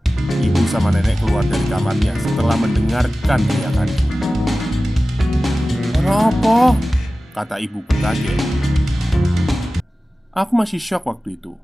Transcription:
<<
  \new Staff \with { instrumentName = "Tine electric piano" } { \time 4/4 \key des \mixolydian \tempo 4 = 122 r1 | r2. des''4 | r1 | r1 |
r1 | }
  \new Staff \with { instrumentName = "Tine electric piano" } { \clef bass \time 4/4 \key des \mixolydian r16 <des f aes c' ees'>16 <des f aes c' f'>8 r16 <des f aes c' ees'>8 r16 <c' f'>16 r16 <des f aes c' f'>4. | r16 <des f aes c' ees'>16 <des f aes c' ees'>8 r16 <des f aes c' f'>8 r16 <c' f'>16 r16 <c des f aes ees'>4. | r16 <fes ges aes ces' ees'>16 <fes ges aes ces' ees'>8 r16 <fes ges aes ces' ees'>8 r16 <ces' ees'>16 r16 <fes ges aes ces' ges'>4. | r16 <fes ges aes ces' fes'>16 <fes ges aes ces' ees'>8 r16 <fes ges aes ces' fes'>8 r2 r16 |
<des f aes c' ees'>8 r16 <des f aes c' f'>8 r16 <des f aes c' ees'>8 <c' f'>16 r16 <des f aes c' f'>16 <c' ees'>16 <des f aes c' ees'>16 <c' f'>16 <c' f'>16 r16 | }
  \new Staff \with { instrumentName = "Fretless electric bass" } { \clef bass \time 4/4 \key des \mixolydian bes,,16 r8 f,8 r16 f,8 aes,,8 r16 bes,,8. aes,8 | bes,8 r16 f,16 r8 bes,,16 r16 bes,16 r8 aes,8 r16 aes,16 r16 | des,16 r8 aes,,8 r16 aes,,8 ces,8 r16 des,8. bes,8 | des8 r16 aes,,16 r8 des,16 r2 r16 |
bes,,16 r8 aes,,16 r16 des,8 r16 bes,,8 f,8. bes,,16 r16 f,16 | }
  \new DrumStaff \with { instrumentName = "Drums" } \drummode { \time 4/4 <hhp bd cymr>16 cymr16 <hhp sn>16 cymr16 <hhp cymr sn>16 cymr16 hhp16 cymr16 <hhp bd cymr>16 cymr16 <hhp bd>16 cymr16 <hhp cymr sn>16 cymr16 hhp16 <cymr sn>16 | <hhp bd cymr>16 cymr16 <hhp sn>16 cymr16 <hhp cymr sn>16 cymr16 <hhp bd>16 <cymr sn>16 <hhp bd cymr>16 cymr16 <hhp bd>16 <cymr sn>16 <hhp cymr sn>16 cymr16 <hhp bd>16 <cymr sn>16 | <hhp bd cymr>16 cymr16 hhp16 cymr16 <hhp cymr sn>16 <cymr sn>16 hhp16 cymr16 <hhp bd cymr>16 cymr16 <hhp bd>16 cymr16 <hhp cymr sn>16 cymr16 hhp16 <cymr sn>16 | <hhp bd cymr>16 cymr16 hhp16 cymr16 <hhp cymr sn>16 <cymr sn>16 <hhp bd>16 <cymr sn>16 <cymc bd>4 r4 |
<cymc bd>16 cymr16 hhp16 cymr16 <cymr sn>16 cymr16 hhp16 <bd cymr>16 cymr16 <cymr sn>16 <hhp bd>16 cymr16 cymr16 <bd cymr sn>16 hhp16 cymr16 | }
>>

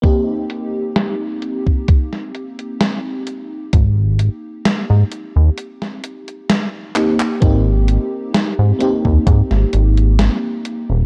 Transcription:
<<
  \new Staff \with { instrumentName = "FM electric piano" } { \time 4/4 \key aes \lydian \tempo 4 = 65 <bes c' ees' g'>1~ | <bes c' ees' g'>2.~ <bes c' ees' g'>8 <bes c' ees' g'>8 | <bes c' ees' g'>4. <bes c' ees' g'>2~ <bes c' ees' g'>8 | }
  \new Staff \with { instrumentName = "Analog synth bass" } { \clef bass \time 4/4 \key aes \lydian r1 | aes,,8 r8. aes,16 r16 ees,16 r2 | aes,,8 r8. aes,16 r16 ees,16 aes,16 aes,,16 aes,,8 r8. ees,,16 | }
  \new DrumStaff \with { instrumentName = "Drums" } \drummode { \time 4/4 <hh bd>8 hh8 <hh sn>8 hh16 bd16 <hh bd>16 sn16 hh16 hh16 <hh sn>8 hh8 | <hh bd>8 hh8 <hh sn>8 hh8 hh16 sn16 hh16 hh16 <hh sn>8 <hc hh>16 hc16 | <hh bd>8 hh8 <hh sn>8 hh16 bd16 <hh bd>16 sn16 hh16 hh16 <hh sn>8 hh8 | }
>>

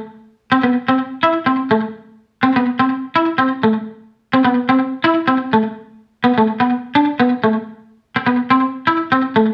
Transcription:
\new Staff \with { instrumentName = "Clean electric guitar" } { \time 4/4 \key a \minor \tempo 4 = 126 r4 c'16 b8 c'8 r16 e'8 c'8 a8 | r4 c'16 b8 c'8 r16 e'8 c'8 a8 | r4 c'16 b8 c'8 r16 e'8 c'8 a8 | r4 b16 a8 b8 r16 d'8 b8 a8 |
r4 r16 b8 c'8 r16 e'8 c'8 a8 | }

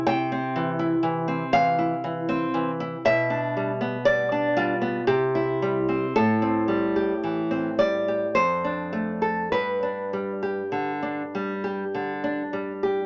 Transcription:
\new Staff \with { instrumentName = "Nylon-string guitar" } { \time 3/4 \key g \mixolydian \tempo 4 = 56 << { g''4. f''4. | e''4 d''8 f'8 g'4 | a'4. d''8 c''4 | b'2~ b'8 r8 | } \\ { c16 c'16 e16 e'16 e16 c'16 e16 e'16 e16 c'16 e16 e'16 | b,16 d'16 g16 b16 g16 d'16 g16 b16 c16 e'16 g16 c'16 | a,16 c'16 g16 g'16 e16 c'16 g16 g'16 f,16 d'16 a16 a'16 | g,16 d'16 g16 g'16 d16 d'16 g16 g'16 d16 d'16 g16 g'16 | } >> }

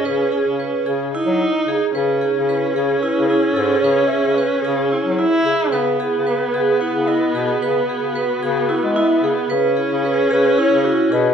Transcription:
<<
  \new Staff \with { instrumentName = "Clarinet" } { \time 7/8 \key cis \minor \tempo 4 = 111 gis'2 r4. | r8 dis'8 e'8 gis'8 b'8 gis'8 a'8 | cis''8 e''8 b'8 gis'4. r8 | r8 e'8 gis'8 b'8 fis''8 dis''8 r8 |
r8 fis'2 e''8 r8 | r8 e'8 gis'8 b'8 cis''8 fis'8 b'8 | }
  \new Staff \with { instrumentName = "Vibraphone" } { \time 7/8 \key cis \minor b'8 gis'8 b'8 gis'8 e'8 e'8 gis'8 | b'8 gis'8 b'8 gis'8 e'8 e'8 gis'8 | b'8 gis'8 b'8 gis'8 e'8 e'8 gis'8 | b'8 gis'8 b'8 gis'8 e'8 e'8 gis'8 |
b'8 gis'8 b'8 gis'8 e'8 e'8 gis'8 | b'8 gis'8 b'8 gis'8 e'8 e'8 gis'8 | }
  \new Staff \with { instrumentName = "Viola" } { \time 7/8 \key cis \minor cis'2 dis'4. | cis'2.~ cis'8~ | cis'2~ cis'8 e'4 | b2.~ b8~ |
b2.~ b8 | cis'2.~ cis'8 | }
  \new Staff \with { instrumentName = "Bass clarinet" } { \clef bass \time 7/8 \key cis \minor cis8 r16 cis8 r16 cis8. fis8 r16 cis16 r16 | cis8. cis8. cis8 r16 cis8 r16 gis,8 | cis8 r16 cis8 r16 cis8. fis8 r16 cis16 r16 | cis8. cis8. cis8 r16 cis8 r16 b,8 |
cis8 r16 cis8 r16 cis8. gis8 r16 cis16 r16 | cis8. cis8. cis8 r16 cis8 r16 b,8 | }
>>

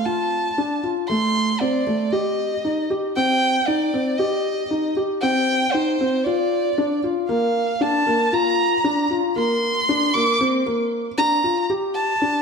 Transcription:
<<
  \new Staff \with { instrumentName = "Violin" } { \time 4/4 \key g \minor \tempo 4 = 116 a''4. r8 c'''4 d''4 | ees''4. r8 g''4 d''4 | ees''4. r8 g''4 c''4 | d''4. r8 f''4 a''4 |
bes''4. r8 c'''4. d'''8 | r4. bes''4 r8 a''4 | }
  \new Staff \with { instrumentName = "Felt piano" } { \time 4/4 \key g \minor f'4 d'8 f'8 a4 c'8 a8 | g'4 ees'8 g'8 c'4 ees'8 c'8 | g'4 ees'8 g'8 c'4 ees'8 c'8 | f'4 d'8 f'8 bes4 d'8 bes8 |
f'4 d'8 f'8 bes4 d'8 bes8 | c'8 bes4 d'8 f'8 g'4 d'8 | }
>>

